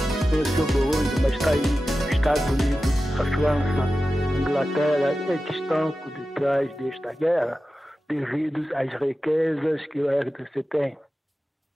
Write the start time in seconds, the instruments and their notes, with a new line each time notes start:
Already playing: analog synth bass F#1, analog synth pad G#3 B3 F#4, supersaw synth E5, synth texture G#6
0.09 grand piano G#3 F#4 B4, synth pluck D#4, supersaw synth D#5, closed hi-hat, tambourine
0.20 grand piano G#3 F#4 B4, synth pluck D#4, kick, closed hi-hat, tambourine
0.34 synth pluck G#4, closed hi-hat
0.45 analog synth bass F#1, grand piano G#3 F#4 B4, synth pluck D#4, supersaw synth C#5, snare, open hi-hat, ride, tambourine, high conga
0.57 synth pluck D#4, closed hi-hat, tambourine, low conga
0.69 grand piano G#3 F#4 B4, synth pluck G#4, kick, snare, closed hi-hat, tambourine
0.81 synth pluck D#4, closed hi-hat
0.93 analog synth bass F#1, grand piano G#3 F#4 B4, synth pluck D#4, supersaw synth B4, open hi-hat, ride, tambourine
1.05 grand piano G#3 F#4 B4, synth pluck B4, closed hi-hat, tambourine, high conga
1.16 analog synth pad E3 C#4 G#4, grand piano G#3 E4 C#5, synth pluck E4, kick, closed hi-hat, tambourine
1.29 closed hi-hat, high conga
1.40 analog synth bass E1, grand piano G#3 E4 C#5, synth pluck E4, open hi-hat, ride, tambourine, low conga
1.53 synth pluck E4, cross-stick, closed hi-hat, tambourine
1.64 grand piano G#3 E4 C#5, synth pluck B4, kick, snare, closed hi-hat, tambourine
1.76 synth pluck E4, closed hi-hat
1.87 analog synth bass E1, grand piano G#3 E4 C#5, synth pluck E4, snare, open hi-hat, ride, tambourine, high conga
2.00 grand piano G#3 E4 C#5, synth pluck C#5, closed hi-hat, tambourine, high conga
2.12 grand piano G#3 E4 C#5, synth pluck E4, kick, closed hi-hat, tambourine
2.24 synth pluck E4, closed hi-hat
2.36 analog synth bass E1, grand piano G#3 E4 F#5, synth pluck B4, open hi-hat, ride, tambourine
2.48 synth pluck E4, kick, closed hi-hat, tambourine
2.59 grand piano G#3 E4 E5, synth pluck A4, kick, cross-stick, snare, closed hi-hat, tambourine
2.72 grand piano G#3 E4 C#5, synth pluck E4, closed hi-hat
2.83 analog synth bass F#1, analog synth pad F#3 C#4 E4 G#4 A4, grand piano A3 F#4 E5, synth pluck F#4, supersaw synth F#4, kick, crash, tambourine, low conga
2.96 tambourine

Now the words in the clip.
não é só Burundi, mas está aí Estados Unidos, a França, Inglaterra, é que estão por detrás desta guerra, devido às riquezas que o RDC tem.